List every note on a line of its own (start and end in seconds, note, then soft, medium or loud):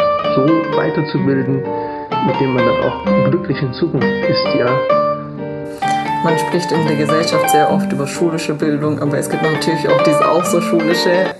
0.00 0.13 D#4 soft
0.00 0.14 A4 soft
0.00 0.14 C5 soft
0.00 0.18 D5 medium
0.19 0.24 D#5 medium
0.23 0.89 D2 medium
0.23 0.69 D3 medium
0.23 0.45 D5 loud
0.48 0.62 C5 medium
0.63 0.70 C5 medium
0.69 1.07 D4 soft
0.69 1.08 F#4 soft
0.69 1.84 A#4 medium
1.17 1.83 A1 medium
1.17 1.62 F#3 medium
1.64 2.01 D4 soft
1.64 2.01 F#4 soft
1.64 2.01 A4 medium
2.10 2.76 C2 medium
2.10 2.55 C3 medium
2.10 2.28 A4 medium
2.28 2.33 C5 medium
2.34 2.55 A#4 medium
2.56 2.94 C4 soft
2.56 2.94 D#4 soft
2.56 2.94 G4 soft
2.56 2.79 C5 loud
2.82 3.05 A#4 medium
3.03 3.69 G2 medium
3.03 3.49 G3 soft
3.03 3.27 C5 medium
3.51 3.88 C4 soft
3.51 3.88 D#4 soft
3.51 3.88 G4 soft
3.97 4.62 G1 medium
3.97 4.42 G3 medium
4.01 4.23 A#4 medium
4.23 4.45 C5 medium
4.43 4.81 D4 soft
4.43 4.80 G4 soft
4.43 4.81 A#4 medium
4.43 4.66 D5 medium
4.67 4.89 C5 medium
4.89 5.55 D2 medium
4.89 5.35 D3 medium
4.89 5.11 D5 medium
5.37 5.74 D4 soft
5.37 5.74 G4 soft
5.37 5.75 A#4 soft
5.82 6.47 D2 medium
5.82 6.28 D3 medium
5.82 6.05 G4 medium
6.05 6.28 A4 medium
6.28 6.66 D4 soft
6.28 6.66 F#4 soft
6.28 6.66 A4 soft
6.28 6.50 A#4 medium
6.51 6.73 A4 medium
6.74 7.40 A1 medium
6.74 7.21 A3 medium
6.74 6.85 A#4 medium
6.86 7.08 C5 medium
7.09 7.19 D5 medium
7.21 7.59 D4 soft
7.21 7.60 F#4 soft
7.21 7.59 A4 soft
7.21 7.32 D5 medium
7.32 7.43 C5 medium
7.44 9.25 G5 medium
7.68 8.32 G1 medium
7.68 8.13 G3 medium
8.14 8.51 D4 soft
8.14 8.51 G4 soft
8.14 8.51 A#4 soft
8.60 8.76 D2 medium
8.60 9.05 D3 medium
8.83 9.04 A#1 medium
9.05 9.27 C2 medium
9.05 9.42 D4 soft
9.05 9.43 G4 soft
9.05 9.43 A#4 medium
9.30 9.50 D2 medium
9.30 9.41 G4 medium
9.43 9.53 A#4 medium
9.52 10.45 D2 medium
9.52 9.97 D3 medium
9.52 9.89 A4 medium
9.89 9.98 C5 medium
9.98 10.35 D4 soft
9.98 10.35 F#4 soft
9.98 10.35 A4 medium
9.98 10.20 D5 loud
10.21 10.38 D#5 medium
10.40 10.45 D#5 medium
10.45 10.61 A1 loud
10.45 10.89 A3 medium
10.45 10.77 D5 medium
10.79 10.91 C5 medium
10.90 11.27 D4 soft
10.90 11.27 F#4 soft
10.90 11.27 A4 soft
10.90 11.12 A#4 medium
11.14 11.24 A#4 medium
11.25 11.31 A4 medium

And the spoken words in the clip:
so weiterzubilden, mit dem man dann auch glücklich in Zukunft ist, ja. Man spricht in der Gesellschaft sehr oft über schulische Bildung, aber es gibt natürlich auch diese außerschulische.